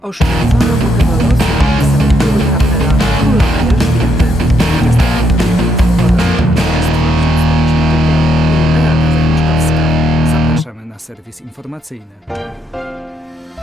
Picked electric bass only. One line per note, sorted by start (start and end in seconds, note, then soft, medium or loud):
0.22 0.35 D#1 medium
0.41 0.55 D#1 medium
0.60 0.74 D#2 medium
0.80 0.94 A#1 medium
1.01 1.28 D#1 loud
1.41 1.54 D#1 medium
1.60 1.74 C#2 medium
1.80 1.94 C#2 medium
2.00 2.14 C#2 medium
2.21 2.34 A#1 medium
2.40 2.54 C#2 medium
2.60 2.74 C#2 loud
2.81 2.94 C#2 medium
3.01 3.15 G#1 medium
3.21 3.40 G#1 medium
3.40 3.54 D#1 medium
3.60 3.74 D#1 medium
3.81 3.94 D#2 medium
4.01 4.14 A#1 medium
4.20 4.47 D#1 medium
4.61 4.74 D#1 medium
4.80 5.00 D#1 medium
5.00 5.13 A#1 medium
5.20 5.33 A#1 medium
5.40 5.53 G#1 medium
5.59 5.72 A#1 medium
5.79 5.92 A#1 medium
5.99 6.12 A#1 medium
6.18 6.32 F2 medium
6.38 6.52 D2 medium
6.58 10.51 D#1 medium